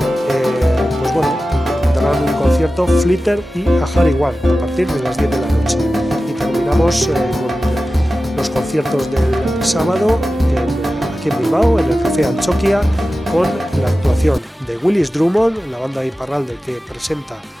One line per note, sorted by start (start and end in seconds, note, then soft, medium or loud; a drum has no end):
0.00 0.59 F3 medium
0.00 0.42 A3 medium
0.00 0.42 D4 medium
0.00 0.29 D4 medium
0.00 0.42 G4 medium
0.00 0.30 A4 medium
0.00 0.58 C5 medium
0.00 0.31 D5 medium
0.00 0.32 F5 medium
0.00 pandeiro medium
0.00 shaker medium
0.00 surdo medium
0.16 pandeiro soft
0.16 shaker soft
0.30 0.43 D4 soft
0.30 0.43 A4 soft
0.30 0.45 D5 medium
0.30 0.45 F5 medium
0.30 pandeiro medium
0.30 tamborim medium
0.30 shaker medium
0.44 0.72 A3 medium
0.44 0.55 D4 medium
0.44 0.72 D4 medium
0.44 0.72 G4 medium
0.44 0.55 A4 medium
0.44 0.55 D5 medium
0.44 0.56 F5 medium
0.44 pandeiro medium
0.44 shaker medium
0.62 1.20 C3 medium
0.62 0.77 E5 medium
0.62 pandeiro medium
0.62 shaker medium
0.62 surdo loud
0.77 1.34 A3 medium
0.77 1.34 D4 medium
0.77 1.34 G4 medium
0.77 0.91 A4 soft
0.77 0.92 D5 soft
0.77 0.84 F5 medium
0.77 0.92 F5 soft
0.77 pandeiro soft
0.77 tamborim medium
0.77 shaker soft
0.91 1.07 D4 medium
0.91 1.07 A4 medium
0.91 1.06 D5 medium
0.91 1.05 F5 medium
0.91 pandeiro medium
1.04 1.22 D5 soft
1.04 1.21 F5 medium
1.04 1.21 G5 loud
1.04 pandeiro medium
1.04 shaker medium
1.09 1.23 A4 soft
1.22 1.81 F3 medium
1.22 1.52 D4 medium
1.22 1.53 A4 medium
1.22 1.54 D5 medium
1.22 1.54 F5 medium
1.22 1.39 A5 loud
1.22 pandeiro medium
1.22 tamborim medium
1.22 shaker medium
1.22 surdo medium
1.39 1.67 F5 medium
1.39 pandeiro soft
1.39 shaker soft
1.52 1.82 A3 medium
1.52 1.65 D4 soft
1.52 1.82 D4 medium
1.52 1.82 G4 medium
1.52 1.65 A4 soft
1.52 1.66 D5 medium
1.52 1.66 F5 medium
1.52 pandeiro medium
1.52 surdo medium
1.66 1.76 D4 medium
1.66 1.77 A4 medium
1.66 1.77 D5 medium
1.66 1.97 D5 medium
1.66 1.77 F5 medium
1.66 pandeiro medium
1.66 tamborim medium
1.66 shaker medium
1.83 2.42 C3 medium
1.83 pandeiro medium
1.83 tamborim medium
1.83 shaker medium
1.83 surdo loud
1.99 2.25 A3 medium
1.99 2.25 D4 medium
1.99 2.25 G4 medium
1.99 2.12 A4 soft
1.99 2.13 D5 soft
1.99 2.14 E5 medium
1.99 2.13 F5 soft
1.99 pandeiro soft
1.99 shaker soft
2.12 2.43 D4 medium
2.12 2.43 A4 medium
2.12 2.43 D5 medium
2.12 4.23 F5 loud
2.12 2.43 F5 medium
2.12 pandeiro medium
2.12 tamborim medium
2.12 shaker medium
2.26 2.38 A3 medium
2.26 2.38 D4 medium
2.26 2.39 G4 medium
2.26 pandeiro medium
2.26 tamborim medium
2.26 shaker medium
2.43 2.54 C4 loud
2.43 2.54 D4 loud
2.43 2.54 F4 loud
2.43 2.54 C5 loud
2.43 2.54 D5 medium
2.43 2.54 F5 medium
2.43 surdo loud
2.87 2.98 C4 medium
2.87 2.99 D4 medium
2.87 2.99 F4 medium
2.87 2.99 C5 medium
2.87 2.99 D5 loud
2.87 2.99 F5 medium
2.87 surdo loud
3.65 3.76 C4 medium
3.65 3.76 D4 loud
3.65 3.76 F4 loud
3.65 3.77 C5 medium
3.65 3.76 D5 medium
3.65 3.76 F5 medium
3.65 surdo loud
3.94 4.06 C4 medium
3.94 4.05 D4 medium
3.94 4.06 F4 medium
3.94 4.06 C5 loud
3.94 4.07 D5 medium
3.94 4.06 F5 medium
3.94 surdo loud
4.43 4.53 C4 medium
4.43 4.53 D4 medium
4.43 4.53 F4 medium
4.43 4.54 C5 medium
4.43 4.54 D5 medium
4.43 4.54 F5 medium
4.43 surdo loud
4.56 5.36 C4 medium
4.88 5.46 D3 medium
4.88 pandeiro medium
4.88 shaker medium
4.88 surdo medium
5.05 pandeiro soft
5.05 tamborim medium
5.05 shaker soft
5.18 5.59 A3 medium
5.18 5.60 C4 medium
5.18 5.60 F4 medium
5.18 pandeiro medium
5.18 tamborim medium
5.18 shaker medium
5.18 surdo medium
5.31 5.80 D4 medium
5.31 pandeiro medium
5.31 tamborim medium
5.31 shaker medium
5.50 6.08 A2 medium
5.50 pandeiro medium
5.50 shaker medium
5.50 surdo loud
5.66 5.92 A3 medium
5.66 5.92 C4 medium
5.66 5.92 F4 medium
5.66 pandeiro soft
5.66 tamborim medium
5.66 shaker soft
5.79 6.52 E4 medium
5.79 pandeiro medium
5.94 6.36 A3 medium
5.94 6.36 C4 medium
5.94 pandeiro medium
5.94 tamborim medium
5.94 shaker medium
6.11 6.69 D3 medium
6.11 pandeiro medium
6.11 tamborim medium
6.11 shaker medium
6.11 surdo medium
6.27 pandeiro soft
6.27 shaker soft
6.40 6.59 A3 medium
6.40 6.60 C4 medium
6.40 6.60 F4 medium
6.40 pandeiro medium
6.40 tamborim medium
6.40 shaker medium
6.53 6.98 F4 medium
6.53 pandeiro medium
6.53 shaker medium
6.72 7.31 A2 medium
6.72 7.01 A3 soft
6.72 7.01 C4 medium
6.72 7.02 F4 medium
6.72 pandeiro medium
6.72 tamborim medium
6.72 shaker medium
6.72 surdo medium
6.88 pandeiro soft
6.88 tamborim medium
6.88 shaker soft
7.01 7.18 G4 medium
7.01 pandeiro medium
7.01 shaker medium
7.14 7.58 A3 medium
7.14 7.58 C4 medium
7.14 8.96 F#4 medium
7.14 7.58 F#4 medium
7.14 pandeiro medium
7.14 tamborim medium
7.14 shaker medium
7.33 7.91 D3 medium
7.33 pandeiro medium
7.33 shaker medium
7.33 surdo medium
7.49 pandeiro soft
7.49 tamborim medium
7.49 shaker soft
7.63 8.04 A3 medium
7.63 8.05 C4 medium
7.63 8.05 F#4 medium
7.63 pandeiro medium
7.63 tamborim medium
7.63 shaker medium
7.63 surdo medium
7.77 pandeiro medium
7.77 tamborim medium
7.77 shaker medium
7.94 8.53 A2 medium
7.94 pandeiro medium
7.94 shaker medium
7.94 surdo loud
8.11 8.36 A3 medium
8.11 8.37 C4 medium
8.11 8.37 F#4 medium
8.11 pandeiro soft
8.11 tamborim medium
8.11 shaker soft
8.24 pandeiro medium
8.24 shaker medium
8.38 8.81 A3 medium
8.38 8.81 C4 medium
8.38 8.81 F#4 medium
8.38 pandeiro medium
8.38 tamborim medium
8.38 shaker medium
8.56 9.14 D3 medium
8.56 pandeiro medium
8.56 tamborim medium
8.56 shaker medium
8.56 surdo medium
8.72 pandeiro soft
8.72 shaker soft
8.85 9.12 A3 medium
8.85 9.12 C4 medium
8.85 9.13 F#4 medium
8.85 pandeiro medium
8.85 tamborim medium
8.85 shaker medium
8.99 pandeiro medium
8.99 shaker medium
9.17 9.76 A2 medium
9.17 9.58 A3 medium
9.17 9.59 C4 medium
9.17 9.59 F#4 medium
9.17 pandeiro medium
9.17 tamborim medium
9.17 shaker medium
9.17 surdo loud
9.33 pandeiro soft
9.33 tamborim medium
9.33 shaker soft
9.45 10.25 A#3 medium
9.45 pandeiro medium
9.45 shaker medium
9.61 10.03 F3 medium
9.61 10.03 A#3 medium
9.61 10.03 D4 medium
9.61 pandeiro medium
9.61 tamborim medium
9.61 shaker medium
9.78 10.36 G2 medium
9.78 pandeiro medium
9.78 shaker medium
9.78 surdo medium
9.96 pandeiro soft
9.96 tamborim medium
9.96 shaker soft
10.08 10.34 F3 medium
10.08 10.34 A#3 medium
10.08 10.34 D4 medium
10.08 pandeiro medium
10.08 tamborim medium
10.08 shaker medium
10.08 surdo medium
10.21 10.65 C4 medium
10.21 pandeiro medium
10.21 tamborim medium
10.21 shaker medium
10.39 10.97 D3 medium
10.39 10.68 F3 medium
10.39 10.68 A#3 medium
10.39 10.68 D4 medium
10.39 pandeiro medium
10.39 shaker medium
10.39 surdo loud
10.57 pandeiro soft
10.57 tamborim medium
10.57 shaker soft
10.67 11.47 D4 medium
10.67 pandeiro medium
10.84 11.25 F3 medium
10.84 11.25 A#3 medium
10.84 11.26 D4 medium
10.84 pandeiro medium
10.84 tamborim medium
10.84 shaker medium
11.01 11.59 G2 medium
11.01 pandeiro medium
11.01 tamborim medium
11.01 shaker medium
11.01 surdo medium
11.18 pandeiro soft
11.18 shaker soft
11.30 11.48 F3 medium
11.30 11.49 A#3 medium
11.30 11.49 D4 medium
11.30 pandeiro medium
11.30 tamborim medium
11.30 shaker medium
11.43 11.92 E4 medium
11.43 pandeiro medium
11.43 shaker medium
11.62 12.20 D3 medium
11.62 11.90 F3 medium
11.62 11.90 A#3 medium
11.62 11.91 D4 medium
11.62 pandeiro medium
11.62 tamborim medium
11.62 shaker medium
11.62 surdo loud
11.78 pandeiro soft
11.78 tamborim medium
11.78 shaker soft
11.90 12.05 F4 medium
11.90 pandeiro medium
12.05 12.47 G3 medium
12.05 12.48 A#3 medium
12.05 13.85 D#4 medium
12.05 12.48 D#4 medium
12.05 pandeiro medium
12.05 tamborim medium
12.05 shaker medium
12.23 12.81 C3 medium
12.23 pandeiro medium
12.23 shaker medium
12.23 surdo medium
12.38 pandeiro soft
12.38 tamborim medium
12.38 shaker soft
12.51 12.81 G3 medium
12.51 12.82 A#3 soft
12.51 12.82 D#4 medium
12.51 pandeiro medium
12.51 tamborim medium
12.51 shaker medium
12.51 surdo medium
12.66 pandeiro medium
12.66 tamborim medium
12.66 shaker medium
12.82 13.42 G2 medium
12.82 pandeiro medium
12.82 shaker medium
12.82 surdo loud
12.99 13.25 G3 medium
12.99 13.25 A#3 medium
12.99 13.25 D#4 medium
12.99 pandeiro soft
12.99 tamborim medium
12.99 shaker soft
13.13 pandeiro medium
13.26 13.69 D#3 medium
13.26 13.69 A3 medium
13.26 13.70 C4 medium
13.26 pandeiro medium
13.26 tamborim medium
13.26 shaker medium
13.44 14.03 F2 medium
13.44 pandeiro medium
13.44 tamborim medium
13.44 shaker medium
13.44 surdo medium
13.60 pandeiro soft
13.60 tamborim medium
13.60 shaker soft
13.73 13.93 D#3 medium
13.73 13.93 A3 medium
13.73 13.93 C4 medium
13.73 surdo medium
13.73 pandeiro medium
13.87 surdo loud
13.87 pandeiro medium
13.87 shaker medium
14.05 14.38 C3 medium
14.05 14.38 D#3 medium
14.05 14.38 A3 medium
14.05 14.38 C4 medium
14.05 pandeiro medium
14.05 shaker medium
14.05 surdo loud
14.21 pandeiro soft
14.21 shaker soft
14.21 surdo medium
14.34 pandeiro medium
14.34 shaker medium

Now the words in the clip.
eh, pues bueno, mm, darán un concierto Flitter y Ahari One a partir de las 10 de la noche. Y terminamos eh, con los conciertos del sábado en, eh, aquí en Bilbao, en el Café Anchoquia, con la actuación de Willis Drummond, la banda de Iparralde que presenta